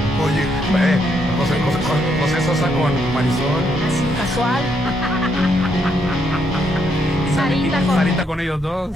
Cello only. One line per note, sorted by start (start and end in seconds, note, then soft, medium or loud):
0.00 0.32 G#2 loud
0.64 1.04 F#3 loud
1.03 1.42 F3 loud
1.41 1.79 D#3 loud
1.82 2.62 D#3 loud
2.60 3.00 C#3 loud
2.98 3.40 B2 loud
3.38 3.78 C#3 loud
3.76 4.20 D#3 loud
4.19 5.06 B2 loud
5.36 5.75 F#3 loud
5.74 6.16 F3 medium
6.14 6.53 D#3 loud
6.54 7.34 D#3 loud
7.32 7.73 C#3 loud
7.71 8.12 F#3 loud
8.11 8.23 F3 loud